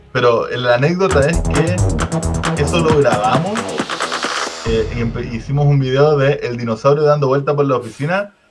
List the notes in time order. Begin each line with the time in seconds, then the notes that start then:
1.11 E2, clap, closed hi-hat, riser
1.22 closed hi-hat
1.33 E1 E2, open hi-hat
1.45 E1 E2, closed hi-hat
1.55 E3, clap, closed hi-hat
1.67 closed hi-hat, mid tom
1.78 E1 G2, mid tom, open hi-hat
1.89 E1 D2, closed hi-hat
2.00 E2, clap, closed hi-hat
2.12 E3, closed hi-hat
2.22 E1 E2, open hi-hat
2.34 E1 E2, closed hi-hat
2.45 E3, clap, closed hi-hat
2.56 E2, closed hi-hat
2.67 E1, open hi-hat
2.79 E1 D2, closed hi-hat
2.90 kick, clap, closed hi-hat
3.01 closed hi-hat
3.12 E1 E2, kick, clap, open hi-hat
3.24 E1 E2, closed hi-hat
3.34 E3, kick, clap, closed hi-hat
3.46 closed hi-hat, mid tom
3.57 E1 G2, clap, mid tom, open hi-hat
3.68 E1 D2, closed hi-hat
3.79 E2, kick, clap, closed hi-hat
3.91 E3, clap, closed hi-hat
4.02 E1 E2, clap, open hi-hat
4.13 E1 E2, clap, closed hi-hat
4.24 E3, kick, clap, closed hi-hat
4.30 clap
4.36 E2, clap, closed hi-hat
4.41 clap
4.47 E1 E2, kick, crash, impact